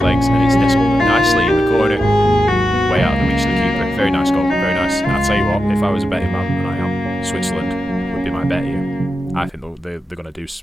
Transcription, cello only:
X:1
M:3/4
L:1/8
Q:1/4=57
K:F#
V:1 name="Cello"
C2 E =G ^G F | A,2 C D E G, | A,4- A, z |]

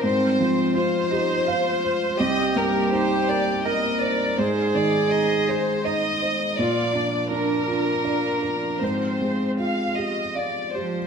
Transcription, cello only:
X:1
M:3/4
L:1/8
Q:1/4=82
K:Fdor
V:1 name="Cello"
C2 F E F2 | G4 B2 | A4 E z | F D4- D |
C4 z F, |]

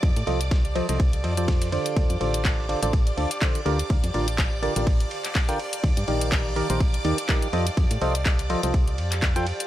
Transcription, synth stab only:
X:1
M:4/4
L:1/16
Q:"Swing 16ths" 1/4=124
K:Fmix
V:1 name="Synth stab"
z2 [F,FAce] z3 [F,FAce] [F,FAce] z2 [F,FAce] [F,FAcd]3 [D,FAcd]2- | [D,FAcd]2 [D,FAcd]4 [D,FAcd] [D,FAcd] z2 [D,FAcd] z [D,FAcd]2 [D,FGBd] z | z2 [D,FGBd] z3 [D,FGBd] [D,FGBd] z4 z [D,FGBg] z2 | z2 [E,EGBd]4 [E,EGBd] [E,EGBc] z2 [E,EGBd] z [F,EGBd]2 [F,FAce] z |
z2 [F,FAce] z3 [F,FAce] [F,FAce] z4 z [F,FAcg] z2 |]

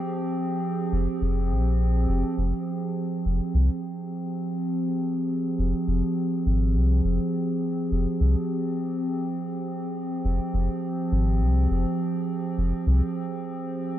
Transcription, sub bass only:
X:1
M:4/4
L:1/8
Q:"Swing 16ths" 1/4=103
K:Fm
V:1 name="Sub bass" clef=bass
z3 F,,, F,,, B,,,2 F,,, | F,,, z2 F,,, C,, z3 | z3 F,,, F,,, z A,,, C,, | F,,, z2 F,,, C,, z3 |
z3 F,,, F,,, z A,,, C,, | F,,, z2 F,,, C,, z3 |]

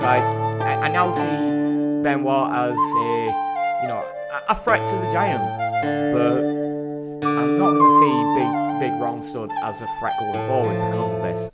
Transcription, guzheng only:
X:1
M:4/4
L:1/8
Q:1/4=105
K:none
V:1 name="Guzheng" clef=bass
[A,,D,A,D]4 D,4- | D,2 z6 | A,,4 D,4- | D, D,6 z |
z4 A,, F, A,2 |]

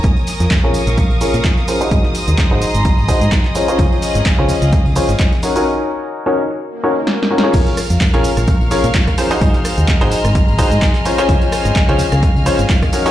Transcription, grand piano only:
X:1
M:4/4
L:1/16
Q:"Swing 16ths" 1/4=128
K:Bbm
V:1 name="Grand piano"
z4 z [DFABd] z4 [DFABd] z3 [DFABc] [EGAce]- | [EGAce]4- [EGAce] [EGAce] z4 [EGAce] z3 [DFAcd] [DFAcd]- | [DFAcd]4- [DFAcd] [DFAcd] z4 [DFAcd] z3 [DEGBd] [DEGBd]- | [DEGBd]4- [DEGBd] [DEGBd] z4 [DEGBd] z3 [DEGBd] [DFABd]- |
[DFABd]2 z3 [DFABd] z4 [DFABd] z3 [DFABc] [EGAce]- | [EGAce]4- [EGAce] [EGAce] z4 [EGAce] z3 [DFAcd] [DFAcd]- | [DFAcd]4- [DFAcd] [DFAcd] z4 [DFAcd] z3 [DEGBd] [DEGBd] |]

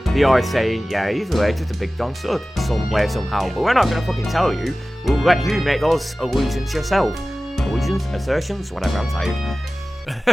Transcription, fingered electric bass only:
X:1
M:12/8
L:1/8
Q:3/8=48
K:Bbm
V:1 name="Fingered electric bass" clef=bass
F,,3 E,,3 C,,3 =A,,,3 | B,,,3 A,,,3 C,,3 D,,3 |]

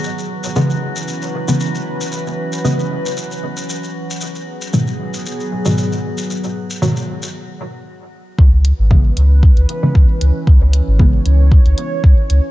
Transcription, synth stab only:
X:1
M:4/4
L:1/16
Q:"Swing 16ths" 1/4=115
K:C#m
V:1 name="Synth stab" clef=bass
z4 [C,E,G,B,] z6 [C,E,G,B,]4- [C,E,G,B,]- | [C,E,G,B,]4 [C,E,G,B,] z8 z3 | z4 [G,,B,,D,F,] z6 [G,,B,,D,F,]4- [G,,B,,D,F,]- | [G,,B,,D,F,]4 [G,,B,,D,F,] z8 z3 |
z4 [C,E,G,B,] z6 [C,E,G,B,]4- [C,E,G,B,]- | [C,E,G,B,]4 [C,E,G,B,] z8 z3 |]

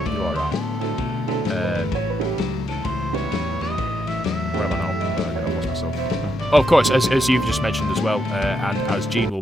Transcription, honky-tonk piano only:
X:1
M:4/4
L:1/8
Q:"Swing" 1/4=129
K:Amix
V:1 name="Honky-tonk piano"
z3 [F,=CDEA] z [F,CDEA] z2 | z [G,B,CEA] z3 [G,B,CEB]3 | z3 [B,CEGA]3 z [^G,B,DEF] | z4 z [F,^G,DEF]2 [A,=CDEA] |
z6 z [G,B,CEF] |]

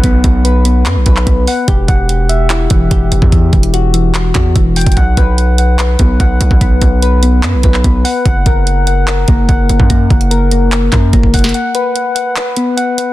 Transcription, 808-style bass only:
X:1
M:4/4
L:1/16
Q:1/4=146
K:F#phr
V:1 name="808-style bass" clef=bass
B,,,2 B,,,6 F,, B,,, B,,,2 B,,,2 z2 | E,,,2 E,,,8 E,,,2 E,,,2 E,,, E,,- | E,,2 E,,,8 E,,2 E,,,3 E,,, | B,,,2 B,,,8 B,,,2 B,,,2 B,,, B,,,- |
B,,,2 B,,,6 F,, B,,, B,,,2 B,,,2 z2 | F,,,2 F,,,8 F,,,2 F,,,2 F,,, F,,- | F,,2 F,,,8 F,,2 F,,,4 | z16 |]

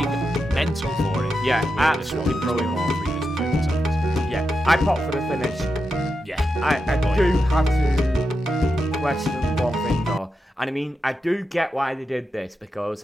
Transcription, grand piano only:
X:1
M:4/4
L:1/8
Q:1/4=189
K:Ebm
V:1 name="Grand piano"
[D,Dd] [_F,_FA]2 [=G,=GB]2 [D,Dd] [G,GB] [C,Cc]- | [C,Cc] [E,EG]2 [C,Cc]2 [E,EG]2 [C,Cc] | [=B,,=B,=B] [^D,^D^E]2 [=D,=D_F]2 [B,,B,B] [D,D=E] [_E,_Ee]- | [E,Ee] [G,GB]2 [E,Ee]2 [G,GB]2 [E,Ee] |
[E,Ee] [G,GB]2 [G,GB]2 [E,Ee] z2 | z [G,GB]2 [E,Ee]2 [G,GB]2 [E,Ee] | [^D,^D^d] [^F,^F=A]2 [F,FA]2 [D,Dd] [F,FA] [D,Dd]- | [^D,^D^d] [^G,^G=B]2 [D,Dd]2 [G,GB]2 [=E,=E=e] |]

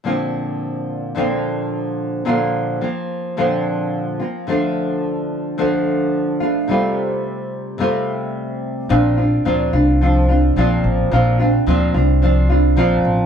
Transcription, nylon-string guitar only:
X:1
M:4/4
L:1/8
Q:"Swing 16ths" 1/4=108
K:Bb
V:1 name="Nylon-string guitar"
[B,,D,F,B,CF]4 [B,,D,F,B,CF]4 | [B,,D,F,B,CF]2 [F,B,CF]2 [B,,D,F,B,CF]3 [F,B,CF] | [D,F,A,DF]4 [D,F,A,DF]3 [A,DF] | [C,G,A,CF]4 [C,G,A,CF]4 |
[B,,F,CDF] [CDF] [B,,F,CDF] [CDF] [F,CDF] [CDF] [B,,F,CDF]2 | [B,,F,CDF] [CDF] [B,,F,CDF] [CDF] [F,CDF] [CDF] [B,,F,CDF]2 |]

